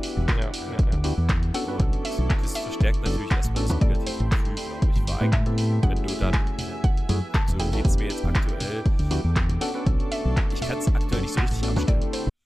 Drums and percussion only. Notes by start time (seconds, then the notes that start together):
0.03 open hi-hat
0.28 kick, clap, closed hi-hat
0.42 closed hi-hat
0.54 open hi-hat
0.79 kick, closed hi-hat
0.92 closed hi-hat
1.04 open hi-hat
1.29 kick, clap, closed hi-hat
1.43 closed hi-hat
1.54 open hi-hat
1.80 kick, closed hi-hat
1.93 closed hi-hat
2.05 open hi-hat
2.30 kick, clap, closed hi-hat
2.44 closed hi-hat
2.55 open hi-hat
2.81 kick, closed hi-hat
2.94 closed hi-hat
3.06 open hi-hat
3.31 kick, clap, closed hi-hat
3.44 closed hi-hat
3.56 open hi-hat
3.70 open hi-hat
3.81 kick, closed hi-hat
3.95 closed hi-hat
4.07 open hi-hat
4.20 closed hi-hat
4.32 kick, clap, closed hi-hat
4.45 closed hi-hat
4.57 open hi-hat
4.82 kick, closed hi-hat
4.96 closed hi-hat
5.07 open hi-hat
5.33 kick, clap, closed hi-hat
5.46 closed hi-hat
5.58 open hi-hat
5.83 kick, closed hi-hat
5.97 closed hi-hat
6.08 open hi-hat
6.34 kick, clap, closed hi-hat
6.47 closed hi-hat
6.58 open hi-hat, low conga
6.84 kick, closed hi-hat
6.97 closed hi-hat
7.09 open hi-hat, high conga
7.34 kick, clap, closed hi-hat
7.48 closed hi-hat
7.60 open hi-hat
7.73 open hi-hat
7.85 kick, closed hi-hat
7.98 closed hi-hat
8.10 open hi-hat
8.35 kick, clap, closed hi-hat
8.49 closed hi-hat
8.60 open hi-hat, low conga
8.86 kick, closed hi-hat
8.99 closed hi-hat
9.11 open hi-hat, high conga
9.36 kick, clap, closed hi-hat
9.49 closed hi-hat, low conga
9.61 open hi-hat
9.86 kick, closed hi-hat
10.00 closed hi-hat
10.12 open hi-hat
10.37 kick, clap, closed hi-hat
10.50 closed hi-hat
10.62 open hi-hat, low conga
10.87 kick, closed hi-hat
11.01 closed hi-hat
11.12 open hi-hat, high conga
11.38 kick, clap, closed hi-hat
11.51 closed hi-hat
11.63 open hi-hat
11.76 open hi-hat
11.88 kick, closed hi-hat
12.02 closed hi-hat
12.13 open hi-hat